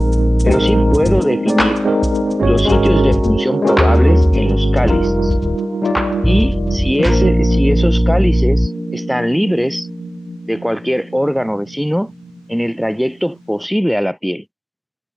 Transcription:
Already playing: analog synth bass A#1, tine electric piano G#3 C4 D#4 A#4
0.12 shaker
0.40 shaker
0.47 tine electric piano G#3 C4, kick
0.51 tine electric piano D#4 A#4, shaker
0.67 shaker
0.93 kick, shaker
1.05 analog synth bass G#1, shaker
1.21 shaker
1.46 tine electric piano G#3 C4 D#4 D5, shaker
1.59 kick, clap, shaker
1.76 shaker
1.85 tine electric piano G#3 C4 D#4 A#4
2.02 kick, shaker
2.15 shaker
2.31 shaker
2.39 analog synth bass G#1, tine electric piano G#3 C#4 F#4 C#5, kick
2.58 shaker
2.65 analog synth bass G#1, tine electric piano G#3 C#4, kick
2.69 tine electric piano F#4 A#4, shaker
2.85 shaker
3.12 kick, shaker
3.23 analog synth bass F#1, shaker
3.40 shaker
3.62 tine electric piano G#3 C#4
3.67 tine electric piano F#4 A#4, shaker
3.78 analog synth bass D#2, kick, clap, shaker
3.94 shaker
4.21 kick, shaker
4.32 analog synth bass G#1, shaker
4.49 shaker
4.76 shaker
4.83 analog synth bass F1, tine electric piano G3 D#4, kick
4.88 tine electric piano F4 A#4, shaker
5.03 shaker
5.30 kick, shaker
5.41 analog synth bass D#1, shaker
5.58 shaker
5.82 tine electric piano G3 D#4 F4 D5, shaker
5.96 kick, clap, shaker
6.12 shaker
6.23 analog synth bass A#1
6.39 analog synth bass F1, kick, shaker
6.51 shaker
6.67 shaker
6.78 analog synth bass F1, kick
6.94 shaker
6.99 tine electric piano F3 A#3
7.05 analog synth bass A#1, tine electric piano D4, snare, clap
7.10 tine electric piano A#4

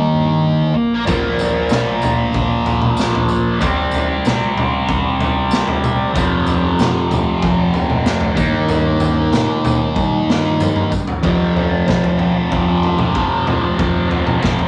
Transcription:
Already playing: distorted electric guitar D#3 A#3 D#4
0.12 fingered electric bass G2
0.60 fingered electric bass D2
0.75 fingered electric bass C2
0.90 fingered electric bass A#1
1.05 fingered electric bass A#1, distorted electric guitar A#2 F3 A#3, kick, floor tom, tambourine
1.39 floor tom, tambourine
1.69 snare, mid tom, tambourine
2.02 floor tom, mid tom, tambourine
2.33 fingered electric bass A#2, kick, floor tom, tambourine
2.66 fingered electric bass A#1, floor tom, tambourine
2.82 mid tom
2.97 snare, tambourine
3.15 floor tom
3.28 tambourine
3.60 fingered electric bass C2, distorted electric guitar C3 G3 C4, kick, floor tom, tambourine
3.91 floor tom, tambourine
4.25 snare, mid tom, tambourine
4.58 floor tom, mid tom
4.88 fingered electric bass C3, kick, floor tom, tambourine
5.19 fingered electric bass C2, floor tom, tambourine
5.51 snare, tambourine
5.68 floor tom
5.84 mid tom, tambourine
6.13 distorted electric guitar F2 C3 F3, fingered electric bass F2, kick, floor tom, tambourine
6.46 floor tom, tambourine
6.79 snare, mid tom, tambourine
7.11 floor tom, mid tom, tambourine
7.42 fingered electric bass F3, kick, floor tom, tambourine
7.74 fingered electric bass F2, floor tom, tambourine
7.90 mid tom
8.06 snare, tambourine
8.21 floor tom
8.36 fingered electric bass G2, distorted electric guitar D#3 A#3 D#4, kick, tambourine
8.69 floor tom, tambourine
9.00 floor tom, tambourine
9.33 snare, mid tom, tambourine
9.65 floor tom, mid tom, tambourine
9.96 fingered electric bass G3, kick, high tom, tambourine
10.27 fingered electric bass G2, snare, tambourine
10.60 mid tom, tambourine
10.76 mid tom
10.92 kick, tambourine
11.07 floor tom
11.23 distorted electric guitar F2 C3 F3, fingered electric bass F2, kick, floor tom
11.56 distorted electric guitar F2 C3 F3, floor tom
11.71 distorted electric guitar C3 F3
11.87 distorted electric guitar F2 C3 F3, kick, snare, mid tom
12.04 floor tom
12.18 distorted electric guitar F2 C3 F3, floor tom
12.35 distorted electric guitar C3 F3
12.51 distorted electric guitar F2 C3 F3, fingered electric bass F2, kick, floor tom
12.66 distorted electric guitar C3 F3
12.83 floor tom
12.98 distorted electric guitar C3 F3, floor tom, mid tom
13.14 distorted electric guitar F2 C3 F3, kick
13.46 distorted electric guitar F2 C3 F3, floor tom, mid tom
13.62 distorted electric guitar C3 F3
13.77 distorted electric guitar F2 C3 F3, fingered electric bass F2, kick, floor tom
14.08 distorted electric guitar F2 C3 F3, floor tom
14.24 distorted electric guitar C3 F3, mid tom
14.40 distorted electric guitar F2 C3 F3, kick, snare, mid tom
14.59 floor tom

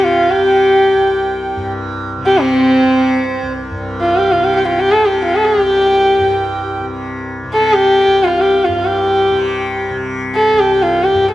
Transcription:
Already playing: tanpura C2 G2 C3, harmonium G5
0.04 sarangi F4
0.18 harmonium F5
0.30 tanpura C3, sarangi G4
0.42 harmonium G5
0.95 tanpura C2
1.56 tanpura G2
2.18 tanpura C3
2.26 sarangi G4
2.38 sarangi C4, harmonium G5
2.53 harmonium C5
2.81 tanpura C3
3.42 tanpura C2
3.71 tanpura G2
4.01 sarangi F4
4.14 sarangi G4, harmonium F5
4.32 tanpura C3, sarangi F4
4.44 sarangi G4
4.56 sarangi G4, harmonium G5
4.68 sarangi F4
4.80 sarangi G4
4.92 tanpura C3, sarangi A4
5.05 sarangi G4
5.17 harmonium G5
5.25 sarangi F4
5.35 sarangi A4
5.46 sarangi G#4
5.56 tanpura C2, harmonium G5
5.61 sarangi G4
6.18 tanpura G2
6.80 tanpura C3
7.44 tanpura C3
7.54 sarangi A4
7.65 harmonium A5
7.74 sarangi G4
7.86 harmonium G5
8.06 tanpura C2
8.23 sarangi F4
8.37 sarangi G4, harmonium F5
8.64 tanpura G2, sarangi F4
8.77 harmonium F5
8.85 sarangi G4
8.98 harmonium G5
9.30 tanpura C3
9.90 tanpura C3
10.35 sarangi A4
10.46 harmonium A5
10.52 tanpura C2
10.59 sarangi G4
10.71 harmonium G5
10.83 sarangi F4
11.04 sarangi G4
11.13 tanpura G2, harmonium G5
11.32 sarangi A4

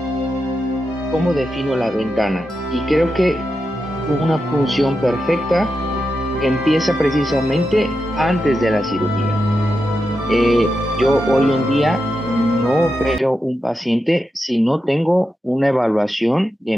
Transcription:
Already playing: double bass section C2, cello section C3, viola section G3, clarinet C4, violin section C5 F5
0.86 oboe G4, violin section D#5
1.42 violin section D5
1.99 violin section C5
2.49 double bass section C2, cello section C3, viola section G3, violin section E4 G4 A5, oboe E5, triangle
2.94 viola section E3, violin section C4 E4 G5
3.37 viola section G3, violin section E4 G4 F5
3.79 double bass section B1, cello section B2, viola section D3 G3, violin section B3 G4 G5
4.22 viola section F3 B3, violin section D4 F4 A5
4.64 viola section D3 G3, violin section B3 G4 G5
5.08 double bass section C2, cello section C3, viola section G3 C4, violin section G4 A5, oboe D5
5.51 viola section E3 G3, violin section E4 C5 G5
5.93 viola section G3 C4, violin section G4 B5
6.35 viola section E3 G3, violin section E4 C5 C6, oboe G4
6.79 viola section G3 C4, violin section G4 D6
7.26 viola section E3 G3, violin section E4 C5 E6
7.71 double bass section A1, cello section A2, viola section A3 C4, violin section C4 A4 C6, oboe E5
8.14 viola section E3 A3, violin section E4 C5 G5
8.55 viola section A3 C4, violin section C4 A4 A5
8.95 double bass section G#1, cello section G#2, viola section D3 B3, violin section E4 B4 B5
9.36 viola section E3 G#3, violin section D4 G#4
9.76 viola section D3 B3, violin section E4 B4
10.18 double bass section A1, cello section A2, viola section A3 C4, violin section A3 A4 D6, oboe D5
10.60 viola section E3 A3, violin section C4 C5
11.02 viola section A3 C4, violin section A3 A4, oboe F5
11.43 viola section E3 A3, violin section C4 C5 C6, oboe E5
11.83 viola section A3 C4, violin section A3 A4
12.24 viola section E3 A3, violin section C4 C5
12.64 double bass section C2, cello section C3, oboe D#5, violin section D#6
13.07 viola section D#3 C4, violin section C4 G4

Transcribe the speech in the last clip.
¿cómo defino la ventana? Y creo que una función perfecta empieza precisamente antes de la cirugía. Eh, yo hoy en día no opero un paciente si no tengo una evaluación de